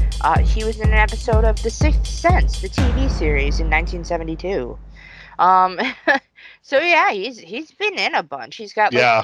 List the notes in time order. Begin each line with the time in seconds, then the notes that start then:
0.12 open hi-hat
0.24 closed hi-hat
0.36 kick, closed hi-hat
0.48 closed hi-hat
0.60 open hi-hat
0.72 closed hi-hat
0.84 kick, closed hi-hat
0.97 closed hi-hat
1.09 open hi-hat
1.21 closed hi-hat
1.33 kick, closed hi-hat
1.45 closed hi-hat
1.57 open hi-hat
1.69 closed hi-hat
1.81 kick, closed hi-hat
1.93 closed hi-hat
2.05 open hi-hat
2.18 open hi-hat
2.29 kick, closed hi-hat
2.42 closed hi-hat
2.54 open hi-hat
2.66 closed hi-hat
2.78 snare, floor tom, impact